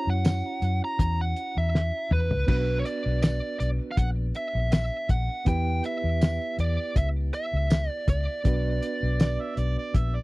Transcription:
Already playing: reed electric piano C#4 E4 F#4 C#5
0.07 fingered electric bass F#2, lead electric guitar F#5
0.25 snare, closed hi-hat, tambourine
0.62 fingered electric bass F#2, closed hi-hat
0.85 lead electric guitar A#5
0.99 fingered electric bass E2, kick, closed hi-hat
1.21 lead electric guitar F#5
1.36 closed hi-hat
1.57 fingered electric bass E2, lead electric guitar E5
1.75 snare
2.11 fingered electric bass E2, lead electric guitar B4, mid tom
2.31 fingered electric bass C#2, floor tom
2.47 fingered electric bass B1, reed electric piano B3 D4 F#4 B4, lead electric guitar B4, kick, crash
2.79 lead electric guitar C#5
2.85 lead electric guitar D5, closed hi-hat
3.06 fingered electric bass B1
3.22 lead electric guitar D5, snare, closed hi-hat, tambourine
3.60 fingered electric bass B1, lead electric guitar D5, closed hi-hat
3.91 lead electric guitar F5
3.97 fingered electric bass A#1, lead electric guitar F#5, kick, closed hi-hat
4.35 lead electric guitar E5, closed hi-hat
4.55 fingered electric bass A#1
4.72 lead electric guitar E5, snare, closed hi-hat, tambourine
5.09 fingered electric bass A#1, lead electric guitar F#5, kick, closed hi-hat
5.45 fingered electric bass E2, reed electric piano B3 E4 G4 B4, lead electric guitar G5, kick, closed hi-hat
5.84 lead electric guitar E5, closed hi-hat
6.04 fingered electric bass E2
6.21 snare, closed hi-hat, tambourine
6.59 fingered electric bass E2, lead electric guitar D5, closed hi-hat
6.96 fingered electric bass C#2, lead electric guitar E5, kick, closed hi-hat
7.33 lead electric guitar E5, closed hi-hat
7.53 fingered electric bass C#2
7.70 snare, closed hi-hat, tambourine
7.90 lead electric guitar D5
8.08 fingered electric bass C#2, lead electric guitar D5, kick, closed hi-hat
8.44 fingered electric bass B1, reed electric piano B3 D4 F#4 B4, kick, closed hi-hat
8.82 closed hi-hat
9.03 fingered electric bass B1
9.20 harmonica D5, snare, closed hi-hat, tambourine
9.41 harmonica E5
9.57 fingered electric bass B1, harmonica D5, closed hi-hat
9.78 harmonica D5
9.94 fingered electric bass A#1, harmonica E5, kick, closed hi-hat
10.16 harmonica D5

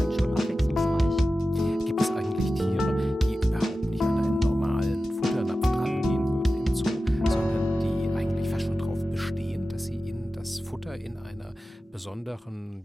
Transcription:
Already playing: tine electric piano G#3 B3 E4 F#4 G#4 B4
0.19 fingered electric bass B1, kick, closed hi-hat, muted triangle
0.37 snare, closed hi-hat, high conga, muted triangle
0.59 fingered electric bass C#2, kick, closed hi-hat, muted triangle
0.76 fingered electric bass G1, tine electric piano E4, closed hi-hat, triangle
1.00 kick, closed hi-hat, high conga, muted triangle
1.19 fingered electric bass F#1, kick, closed hi-hat, muted conga, muted triangle
1.40 closed hi-hat, muted triangle
1.58 tine electric piano A3 E4 G#4, closed hi-hat, triangle
1.80 muted fingered electric bass stroke, closed hi-hat, muted triangle
1.98 tine electric piano F#4, snare, closed hi-hat, high conga, muted triangle
2.21 snare, muted triangle
2.38 fingered electric bass C#2, closed hi-hat, low conga, triangle
2.60 fingered electric bass F#2, tine electric piano A4, closed hi-hat, muted triangle
2.79 fingered electric bass C#2, tine electric piano A4, closed hi-hat, muted conga, low conga, muted triangle
3.03 muted triangle
3.21 kick, closed hi-hat, muted conga, triangle
3.42 fingered electric bass A1, kick, closed hi-hat, muted triangle
3.60 snare, closed hi-hat, high conga, muted triangle
3.83 fingered electric bass A1, closed hi-hat, muted triangle
4.00 fingered electric bass C#2, tine electric piano G#3 B3 E4, closed hi-hat, triangle
4.23 closed hi-hat, high conga, muted triangle
4.42 fingered electric bass C#2, kick, closed hi-hat, muted conga, muted triangle
4.64 muted triangle
4.82 closed hi-hat, triangle
5.04 muted fingered electric bass stroke, closed hi-hat, muted triangle
5.23 tine electric piano G#3 B3 E4 F#4, snare, closed hi-hat, high conga, muted triangle
5.45 snare, muted triangle
5.63 fingered electric bass B2, tine electric piano F#4, kick, closed hi-hat, triangle
5.85 fingered electric bass C#3, closed hi-hat, muted triangle
6.03 fingered electric bass C#2, tine electric piano E4, closed hi-hat, muted conga, low conga, muted triangle
6.27 muted triangle
6.45 kick, closed hi-hat, muted conga, triangle
6.66 fingered electric bass B1, kick, closed hi-hat, muted triangle
6.84 snare, closed hi-hat, high conga, muted triangle
7.07 fingered electric bass C#2, kick, muted triangle
7.21 tine electric piano A3 E4
7.26 fingered electric bass F#1, tine electric piano F#4, kick, crash, muted conga, muted triangle
7.31 tine electric piano C#5

